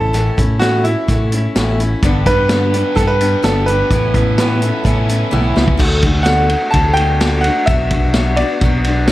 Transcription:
Already playing: fingered electric bass A1, steel-string acoustic guitar A3 C#4 E4, grand piano A4
0.13 steel-string acoustic guitar A2 E3 A3 C#4 E4, closed hi-hat
0.37 fingered electric bass A2, steel-string acoustic guitar A3 C#4 E4, kick, closed hi-hat
0.59 steel-string acoustic guitar A2 E3 A3 C#4 E4, grand piano F#4, snare, closed hi-hat
0.84 steel-string acoustic guitar A3 C#4 E4, grand piano E4, closed hi-hat
1.08 fingered electric bass A2, steel-string acoustic guitar E3 A3 C#4 E4, kick, closed hi-hat
1.32 steel-string acoustic guitar A3 C#4 E4, closed hi-hat
1.55 fingered electric bass A1, steel-string acoustic guitar A2 E3 A3 C#4 E4, snare, closed hi-hat
1.80 steel-string acoustic guitar A3 C#4 E4, closed hi-hat
2.02 fingered electric bass G1, steel-string acoustic guitar G2 D3 G3 B3 D4 G4, kick, closed hi-hat
2.26 fingered electric bass G2, steel-string acoustic guitar G3 B3 D4 G4, grand piano B4, kick, closed hi-hat
2.49 steel-string acoustic guitar G2 D3 G3 B3 D4 G4, snare, closed hi-hat
2.74 steel-string acoustic guitar G3 B3 D4 G4, closed hi-hat
2.95 fingered electric bass G2, steel-string acoustic guitar G3 B3 D4 G4, grand piano A4, kick, closed hi-hat
3.07 grand piano B4
3.21 steel-string acoustic guitar G3 B3 D4 G4, closed hi-hat
3.42 fingered electric bass G1, steel-string acoustic guitar G2 D3 G3 B3 D4 G4, grand piano A4, snare, closed hi-hat
3.66 steel-string acoustic guitar G3 B3 D4 G4, grand piano B4, closed hi-hat
3.91 fingered electric bass A1, steel-string acoustic guitar A2 E3 B3 C#4 E4, kick, closed hi-hat
4.14 fingered electric bass A2, overdriven electric guitar E3, steel-string acoustic guitar B3 C#4 E4, kick, closed hi-hat
4.38 steel-string acoustic guitar A2 E3 B3 C#4 E4, pedal steel guitar B4, snare, closed hi-hat
4.62 steel-string acoustic guitar B3 C#4 E4, pedal steel guitar A4, closed hi-hat
4.84 fingered electric bass A2, steel-string acoustic guitar E3 B3 C#4 E4, kick, closed hi-hat
5.08 overdriven electric guitar E3, steel-string acoustic guitar B3 C#4 E4, closed hi-hat
5.31 fingered electric bass B1, steel-string acoustic guitar A2 E3 B3 C#4 E4, pedal steel guitar E4, high tom
5.56 fingered electric bass C#2, steel-string acoustic guitar B3 C#4 E4, snare
5.68 kick
5.77 fingered electric bass D2, steel-string acoustic guitar D3 A3 D4 F#4, kick, crash
6.02 steel-string acoustic guitar A3 D4 F#4, kick, ride
6.23 steel-string acoustic guitar D3 A3 D4 F#4, grand piano F#5, snare, ride
6.50 steel-string acoustic guitar A3 D4 F#4, ride
6.71 fingered electric bass D2, steel-string acoustic guitar D3 A3 D4, grand piano A5, kick, ride
6.75 steel-string acoustic guitar F#4
6.94 steel-string acoustic guitar D4 F#4, grand piano G5, ride
6.98 steel-string acoustic guitar A3
7.20 steel-string acoustic guitar D3 A3 D4 F#4, snare, ride
7.41 steel-string acoustic guitar F#4, grand piano F#5, ride
7.46 steel-string acoustic guitar A3 D4
7.66 fingered electric bass B1, steel-string acoustic guitar B2 F#3 B3 F#4, grand piano E5, kick, ride
7.71 steel-string acoustic guitar D4
7.91 steel-string acoustic guitar B3 D4 F#4, kick, ride
8.14 steel-string acoustic guitar B2 F#3 B3 D4 F#4, snare, ride
8.36 steel-string acoustic guitar F#4, grand piano D5, ride
8.41 steel-string acoustic guitar B3 D4
8.61 fingered electric bass B1, steel-string acoustic guitar F#3 B3, kick, ride
8.65 steel-string acoustic guitar D4 F#4
8.84 steel-string acoustic guitar D4 F#4, ride
8.89 steel-string acoustic guitar B3
9.07 steel-string acoustic guitar B2 F#3 B3, snare, ride

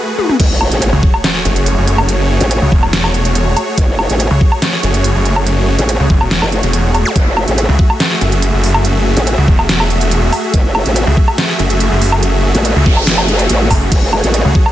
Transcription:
Already playing: supersaw synth A3 F#4 G#4 B4
0.19 high tom
0.29 mid tom
0.40 wobble bass F#1, supersaw synth A3 F#4 G#4 C#5, kick, closed hi-hat, crash, sub drop
0.61 low woodblock
0.72 wobble bass A1, closed hi-hat
0.82 closed hi-hat
0.93 detuned saw bass C#2
1.03 kick
1.14 low woodblock
1.24 snare, closed hi-hat
1.45 detuned saw bass F#1, closed hi-hat
1.56 closed hi-hat
1.66 closed hi-hat
1.77 detuned saw bass F#1
1.88 closed hi-hat
1.98 low woodblock
2.09 closed hi-hat
2.41 wobble bass A1, closed hi-hat
2.51 closed hi-hat
2.62 detuned saw bass C#2
2.72 detuned saw bass E1, kick
2.83 low woodblock
2.93 snare, closed hi-hat
3.04 low woodblock
3.14 closed hi-hat
3.25 closed hi-hat
3.35 closed hi-hat
3.57 closed hi-hat, low woodblock
3.78 wobble bass F#1, kick, closed hi-hat
3.99 low woodblock
4.10 wobble bass A1, closed hi-hat
4.20 closed hi-hat
4.31 detuned saw bass C#2
4.41 kick
4.52 low woodblock
4.62 snare, closed hi-hat
4.83 detuned saw bass F#1, closed hi-hat
4.94 closed hi-hat
5.04 closed hi-hat
5.15 detuned saw bass F#1
5.25 closed hi-hat
5.36 low woodblock
5.47 closed hi-hat
5.79 wobble bass A1, closed hi-hat
5.89 closed hi-hat
6.00 detuned saw bass C#2
6.10 detuned saw bass F#1, kick
6.21 detuned saw bass E1, low woodblock
6.31 snare, closed hi-hat
6.42 wobble bass F#1, low woodblock
6.52 closed hi-hat
6.63 detuned saw bass E1, closed hi-hat
6.73 closed hi-hat
6.95 closed hi-hat, low woodblock
7.05 zap
7.16 wobble bass F#1, supersaw synth E5, kick, closed hi-hat
7.37 low woodblock
7.48 wobble bass A1, closed hi-hat
7.58 closed hi-hat
7.69 detuned saw bass C#2
7.79 kick
7.90 low woodblock
8.00 snare, closed hi-hat
8.21 detuned saw bass F#1, closed hi-hat
8.32 closed hi-hat
8.42 closed hi-hat
8.53 detuned saw bass F#1
8.64 open hi-hat
8.74 low woodblock
8.85 closed hi-hat
9.17 wobble bass A1, closed hi-hat
9.27 closed hi-hat
9.38 detuned saw bass C#2
9.48 detuned saw bass E1, kick
9.59 low woodblock
9.69 snare, closed hi-hat
9.80 low woodblock
9.90 closed hi-hat
10.01 closed hi-hat
10.11 closed hi-hat
10.33 open hi-hat, low woodblock
10.54 wobble bass F#1, kick, closed hi-hat
10.75 low woodblock
10.86 wobble bass A1, closed hi-hat
10.96 closed hi-hat
11.07 detuned saw bass C#2
11.17 kick
11.28 low woodblock
11.38 snare, closed hi-hat
11.59 detuned saw bass F#1, closed hi-hat
11.70 closed hi-hat
11.80 closed hi-hat
11.91 detuned saw bass F#1
12.02 open hi-hat
12.12 low woodblock
12.23 closed hi-hat, noise sweep
12.55 wobble bass A1, closed hi-hat
12.65 closed hi-hat
12.76 detuned saw bass C#2
12.86 wobble bass F#1, kick
12.97 low woodblock
13.07 snare, closed hi-hat
13.18 low woodblock
13.28 closed hi-hat
13.39 closed hi-hat
13.49 wobble bass A1, closed hi-hat
13.71 detuned saw bass F#1, kick, open hi-hat, low woodblock
13.92 wobble bass F#1, supersaw synth C#5, kick, closed hi-hat, crash
14.13 low woodblock
14.24 wobble bass A1, closed hi-hat
14.34 closed hi-hat
14.45 detuned saw bass C#2
14.55 kick
14.66 low woodblock

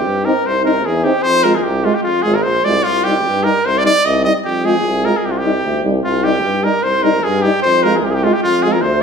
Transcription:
Already playing: trumpet G4
0.05 tuba G2
0.25 euphonium C4, french horn D#4, trumpet A#4
0.46 tuba C2, trumpet C5
0.65 euphonium C4, french horn D#4, trumpet A#4
0.85 tuba E2, trumpet G#4
1.04 euphonium C4, french horn D#4, trumpet G4
1.23 tuba F2, trumpet C5
1.44 euphonium G#3, french horn F4, trumpet A#4
1.55 trumpet G#4
1.63 tuba C2, trumpet G4
1.84 euphonium G#3, trumpet F4, french horn F4
1.95 trumpet G4
2.03 tuba F2, trumpet F4
2.22 tuba G#1, euphonium G#3, french horn F4, trumpet G#4
2.35 trumpet A#4
2.43 tuba A#1, trumpet C5
2.64 tuba C2, euphonium G#3, french horn F4, trumpet D5
2.84 tuba C2, trumpet F4
3.04 euphonium G3, french horn D#4, trumpet G4
3.26 tuba G2
3.44 euphonium G3, french horn D#4, trumpet A#4
3.64 tuba C2, trumpet C5
3.78 trumpet D5
3.84 euphonium G3, french horn D#4, trumpet D5
4.05 tuba C2, trumpet D#5
4.24 euphonium G3, french horn D#4, trumpet D#5
4.45 tuba F2, trumpet G4
4.65 euphonium G#3, french horn F4, trumpet G#4
4.85 tuba C2
5.05 euphonium G#3, french horn F4, trumpet A#4
5.17 trumpet G#4
5.24 tuba C2, trumpet G4
5.31 trumpet F4
5.38 trumpet G4
5.44 euphonium G3, french horn D#4
5.64 tuba D2
5.84 tuba C2, euphonium G3, french horn D#4
6.04 tuba C2, trumpet F4
6.24 euphonium G3, french horn D#4, trumpet G4
6.44 tuba G2
6.63 euphonium G3, french horn D#4, trumpet A#4
6.83 tuba C2, trumpet C5
7.03 euphonium G3, french horn D#4, trumpet A#4
7.24 tuba G2, trumpet G#4
7.42 euphonium G3, french horn D#4, trumpet G4
7.62 tuba F2, trumpet C5
7.83 euphonium G#3, french horn F4, trumpet A#4
7.95 trumpet G#4 A#4
8.04 tuba C2, trumpet G4
8.10 trumpet G#4
8.14 trumpet G4
8.24 euphonium G#3, trumpet F4, french horn F4
8.33 trumpet G4
8.43 tuba F2, trumpet F4
8.62 euphonium G#3, french horn F4, trumpet G#4
8.72 trumpet A#4
8.81 tuba D2, trumpet C5

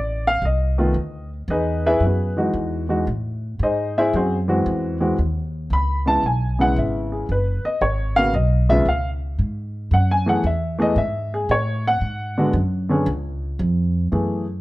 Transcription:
Already playing: upright bass A1, upright piano D5
0.27 upright piano F5
0.42 upright bass C2, upright piano D#5
0.78 upright piano D#3 A3 B3 F4
0.94 upright bass D2
1.48 upright bass E2, upright piano D#4 G#4 B4 D#5
1.86 upright piano E4 G#4 B4 E5
2.00 upright bass F#2
2.05 upright piano B3 F#4 G#4 B4
2.37 upright piano E3 G#3 D#4 F#4
2.54 upright bass E2
2.89 upright piano E3 G#3 D#4 F#4
3.07 upright bass A2
3.59 upright bass G#2, upright piano D#4 G#4 C5 D#5
3.98 upright piano E4 G#4 C5 E5
4.13 upright bass F#2, upright piano C4 F#4 G#4 C5
4.48 upright piano E3 G#3 C4 F#4
4.66 upright bass E2
5.00 upright piano E3 G#3 C4 F#4
5.18 upright bass D#2
5.70 upright bass C#2, upright piano B5
6.06 upright piano C#3 G#3 B3 E4 A5
6.23 upright bass B1, upright piano G#5
6.59 upright piano C#3 G#3 B3 E4 F#5
6.76 upright bass G#1, upright piano E5
7.12 upright piano G#4
7.29 upright bass F#1, upright piano B4
7.64 upright piano D#5, muted upright bass stroke
7.81 upright bass G#1, upright piano C#5
8.16 upright piano C#3 A#3 B3 F#4 F5
8.34 upright bass B1, upright piano D#5
8.69 upright piano C#3 G#3 B3 F4 E5
8.85 upright bass C#2, upright piano F5
9.39 upright bass G#2
9.91 upright bass F#2, upright piano F#5
10.11 upright piano G#5
10.26 upright piano E3 A3 B3 G#4 F#5
10.44 upright bass E2, upright piano E5
10.78 upright piano E3 A3 B3 G#4 D#5
10.96 upright bass G#2, upright piano E5
11.34 upright piano G#4
11.49 upright bass A2, upright piano C#5
11.87 upright piano F#5
12.01 upright bass G#2
12.37 upright piano D3 G#3 B3 F#4
12.53 upright bass F#2
12.89 upright piano D3 B3 C#4 G#4
13.06 upright bass C#2
13.59 upright bass F2
14.12 upright bass F#2, upright piano E3 A3 B3 G#4

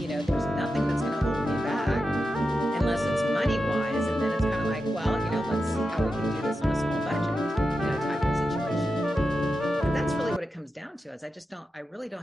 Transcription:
0.07 euphonium F3, trombone D4, snare
0.18 snare
0.27 tuba G1, alto saxophone A#3, trombone D4, cornet E4, kick
0.33 euphonium A#3
0.54 euphonium A#3, trombone D4
0.64 snare
0.74 tuba D2, euphonium A#3, alto saxophone D4, trombone D4, cornet F4, snare
0.88 snare
1.00 euphonium A#3, trombone D4, alto saxophone E4, cornet G4, snare
1.11 snare
1.21 tuba G1, euphonium A#3, alto saxophone D4, trombone D4, cornet A4, kick
1.33 snare
1.44 euphonium A#3, trombone D4, alto saxophone E4, cornet G4, snare
1.56 snare
1.64 trombone D4, alto saxophone F4, cornet A4, snare
1.69 euphonium A#3, alto saxophone G4, cornet A#4
1.75 alto saxophone F4, cornet A4, snare
1.85 tuba G1, trombone D4, alto saxophone D4, cornet G4, kick
1.90 euphonium A#3, alto saxophone F4
1.94 cornet A4
2.02 alto saxophone E4, cornet G4
2.11 euphonium A#3, trombone D4, snare
2.23 snare
2.33 tuba D2, trombone D4, alto saxophone G4, cornet A#4, snare
2.37 euphonium A#3
2.47 snare
2.58 euphonium A#3, trombone D4, snare
2.70 snare
2.79 tuba G1, euphonium A#3, trombone D4, alto saxophone A#4, cornet D5, kick
2.94 snare
3.02 trombone D4, snare
3.06 euphonium A#3
3.15 snare
3.23 euphonium A#3, trombone D4, snare
3.36 snare
3.44 tuba A1, euphonium A3, trombone C#4, alto saxophone A4, cornet C#5, kick
3.70 euphonium A3, trombone C#4, snare
3.81 snare
3.91 tuba E2, euphonium A3, trombone C#4, alto saxophone A4, cornet D5, snare
4.05 snare
4.16 euphonium A3, trombone C#4, alto saxophone A4, cornet C#5, snare
4.28 snare
4.39 tuba A1, euphonium A3, trombone C#4, alto saxophone A4, cornet C#5, kick
4.51 snare
4.63 euphonium A3, trombone C#4, snare
4.73 snare
4.83 euphonium A3, trombone C#4, snare
4.95 snare
5.04 tuba A1, euphonium A3, trombone C#4, alto saxophone E4, cornet A4, kick
5.18 snare
5.29 euphonium A3, trombone C#4, alto saxophone G4, cornet A#4, snare
5.43 snare
5.50 tuba E2, euphonium A3, trombone C#4, alto saxophone E4, cornet A4, snare
5.66 snare
5.75 euphonium A3, alto saxophone C#4, trombone C#4, cornet E4
5.88 snare
5.97 tuba A1, euphonium A3, trombone C#4, alto saxophone E4, cornet G4, kick
6.05 alto saxophone D4, cornet F4
6.11 alto saxophone E4, cornet G4, snare
6.20 euphonium A3, trombone C#4, snare
6.33 snare
6.41 euphonium A3, trombone C#4, alto saxophone F4, cornet A4, snare
6.62 tuba D2, euphonium F3, alto saxophone A3, trombone D4, cornet E4, kick
6.88 euphonium F3, trombone D4, snare
7.00 snare
7.09 tuba A1, euphonium F3, trombone D4, alto saxophone D4, cornet F4, snare
7.34 euphonium F3, trombone D4, alto saxophone E4, cornet G4, snare
7.47 snare
7.55 tuba D2, euphonium F3, trombone D4, alto saxophone F4, cornet A4, kick
7.69 snare
7.79 euphonium F3, trombone D4, alto saxophone E4, cornet G4, snare
7.91 snare
7.98 trombone D4, alto saxophone F4, cornet A4, snare
8.04 euphonium F3
8.11 snare
8.20 tuba D2, euphonium F3, trombone D4, alto saxophone F4, cornet A4, kick
8.48 euphonium F3, trombone D4, snare
8.57 alto saxophone D5, cornet F5, snare
8.67 tuba A1, euphonium F3, trombone D4, alto saxophone A4, cornet E5, snare
8.83 snare
8.95 euphonium F3, trombone D4, snare
9.03 alto saxophone A#4, cornet D5, snare
9.14 tuba D2, euphonium F3, trombone D4, alto saxophone A4, cornet C#5, kick
9.29 snare
9.39 euphonium F3, trombone D4, snare
9.51 snare
9.59 euphonium F3, trombone D4, alto saxophone A#4, cornet D5, snare
9.73 snare
9.81 tuba D2, euphonium F3, alto saxophone A3, trombone D4, cornet E4, kick
10.07 euphonium F3, trombone D4, snare
10.19 snare
10.29 tuba A1, euphonium F3, alto saxophone D4, trombone D4, cornet F4, snare

